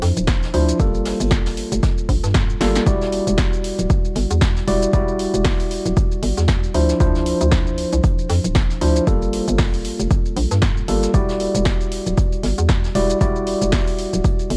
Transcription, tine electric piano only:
0.00 0.51 F3 loud
0.00 0.51 D4 medium
0.00 0.51 E4 medium
0.00 0.51 C5 loud
0.54 0.77 F3 medium
0.54 0.77 D4 medium
0.54 0.77 E4 medium
0.54 0.77 C5 loud
0.80 2.58 G3 medium
0.80 2.58 A#3 medium
0.80 2.58 F4 medium
0.80 2.58 A4 loud
2.61 2.84 G3 medium
2.61 2.84 A#3 medium
2.61 2.84 F4 medium
2.61 2.84 A4 loud
2.86 4.65 G3 medium
2.86 4.65 E4 medium
2.86 4.65 F#4 medium
2.86 4.65 D5 loud
4.67 4.91 G3 medium
4.67 4.91 E4 medium
4.67 4.91 F#4 medium
4.67 4.91 D5 loud
4.93 6.72 G3 medium
4.93 6.72 E4 medium
4.93 6.72 F#4 medium
4.93 6.72 D5 loud
6.74 6.98 F3 medium
6.74 6.98 D4 medium
6.74 6.98 E4 medium
6.74 6.98 C5 loud
7.00 8.79 F3 loud
7.00 8.79 D4 medium
7.00 8.79 E4 medium
7.00 8.79 C5 loud
8.81 9.05 F3 medium
8.81 9.05 D4 medium
8.81 9.05 E4 medium
8.81 9.05 C5 loud
9.07 10.86 G3 loud
9.07 10.86 A#3 medium
9.07 10.86 F4 medium
9.07 10.86 A4 loud
10.88 11.11 G3 medium
10.88 11.11 A#3 medium
10.88 11.11 F4 medium
10.88 11.12 A4 medium
11.14 12.92 G3 medium
11.14 12.92 E4 medium
11.14 12.93 F#4 medium
11.14 12.93 D5 loud
12.95 13.18 G3 medium
12.95 13.18 E4 medium
12.95 13.18 F#4 medium
12.95 13.18 D5 loud
13.21 14.57 G3 loud
13.21 14.57 E4 medium
13.21 14.57 F#4 medium
13.21 14.57 D5 loud

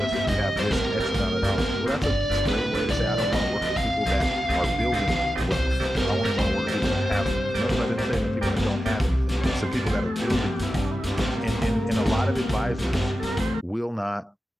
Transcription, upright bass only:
0.11 0.22 G2 medium
0.27 0.48 G2 medium
0.56 0.66 G2 medium
0.71 0.91 A2 medium
0.99 1.09 A2 medium
1.15 1.35 G2 medium
1.42 1.53 G2 medium
1.58 1.79 G2 medium
1.85 1.96 F#1 medium
2.02 2.22 G1 medium
2.29 2.40 G1 medium
2.46 2.66 D2 medium
2.73 2.84 D2 medium
2.89 3.20 B1 medium
3.33 3.53 D2 medium
3.61 3.71 D2 medium
3.77 3.97 F1 medium
4.05 4.16 C2 medium
4.20 4.41 D2 medium
4.49 4.59 D2 medium
4.64 4.84 C2 medium
4.92 5.02 C2 medium
5.08 5.28 C2 medium
5.36 5.47 A#1 medium
5.52 5.72 C2 medium
5.80 5.90 C2 medium
5.95 6.15 G2 medium
6.23 6.34 G2 medium
6.38 6.69 E2 medium
6.82 7.03 G2 medium
7.11 7.21 G2 medium
7.26 7.46 G2 medium
7.54 7.65 G2 medium
7.69 7.90 A2 medium
7.98 8.09 A2 medium
8.13 8.34 G2 medium
8.43 8.53 G2 medium
8.57 8.77 G2 medium
8.86 8.96 G2 medium
9.00 9.21 C2 medium
9.29 9.40 C2 medium
9.44 9.64 G2 medium
9.72 9.83 G2 medium
9.87 10.18 E2 medium
10.31 10.52 G2 medium
10.59 10.70 G2 medium
10.74 10.95 G2 medium
11.04 11.14 G2 medium
11.18 11.39 A2 medium
11.48 11.58 A2 medium
11.62 11.83 G2 medium
11.91 12.02 G2 medium
12.06 12.27 G2 medium
12.35 12.46 G2 medium
12.49 12.70 C2 medium
12.78 12.89 C2 medium
12.93 13.14 G2 medium
13.22 13.33 G2 medium
13.38 13.62 E2 medium

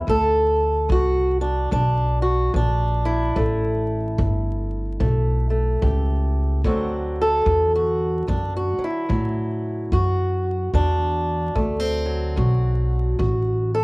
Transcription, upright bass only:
0.08 0.88 D2 medium
0.89 1.69 C2 medium
1.72 2.52 B1 medium
2.54 3.34 A#1 medium
3.36 4.16 A1 medium
4.19 4.98 G1 medium
5.00 5.80 B1 medium
5.82 6.62 C#2 medium
6.64 7.44 D2 medium
7.46 8.26 E2 medium
8.29 8.75 F#2 medium
8.78 muted upright bass stroke soft
9.09 9.89 A2 medium
9.92 10.71 F#2 medium
10.74 11.53 E2 medium
11.55 12.35 D2 medium
12.37 13.17 B1 medium
13.19 13.84 A1 medium

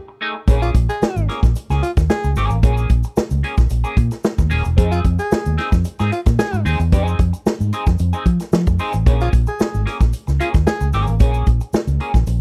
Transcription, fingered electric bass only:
0.48 0.70 A#1 medium
0.75 0.86 A#1 loud
1.02 muted fingered electric bass stroke soft
1.16 1.26 G#1 medium
1.43 1.53 A#1 medium
1.70 1.80 C#2 medium
1.97 2.07 D#2 loud
2.24 2.34 C#2 medium
2.36 2.48 G#1 medium
2.51 2.61 A1 medium
2.63 2.85 A#1 loud
2.90 3.01 A#1 loud
3.17 muted fingered electric bass stroke soft
3.31 3.41 C#2 medium
3.58 3.68 A#1 medium
3.71 3.82 A#1 medium
3.97 4.09 A#2 loud
4.39 4.49 D#2 medium
4.51 4.63 D#1 medium
4.66 4.76 E1 medium
4.78 5.00 F2 loud
5.05 5.16 F2 loud
5.32 muted fingered electric bass stroke medium
5.46 5.56 D#2 medium
5.73 5.83 F2 loud
6.00 6.10 G#2 medium
6.27 6.37 A#2 medium
6.53 6.63 G#2 medium
6.66 6.77 D#2 medium
6.80 6.93 E2 medium
6.93 7.14 F2 loud
7.19 7.31 F2 loud
7.46 muted fingered electric bass stroke medium
7.60 7.70 G#2 loud
7.87 7.97 F2 medium
8.00 8.11 F2 loud
8.26 8.37 F3 medium
8.53 8.64 F3 loud
8.67 8.77 F2 medium
8.94 9.04 A1 medium
9.06 9.28 A#1 medium
9.33 9.45 A#1 loud
9.60 muted fingered electric bass stroke soft
9.74 9.84 G#1 medium
10.01 10.11 A#1 medium
10.28 10.38 C#2 medium
10.55 10.64 D#2 loud
10.81 10.91 C#2 medium
10.93 11.05 G#1 loud
11.08 11.18 A1 medium
11.21 11.42 A#1 loud
11.47 11.58 A#1 loud
11.73 muted fingered electric bass stroke soft
11.87 11.97 C#2 medium
12.15 12.24 A#1 loud
12.27 12.38 A#1 loud

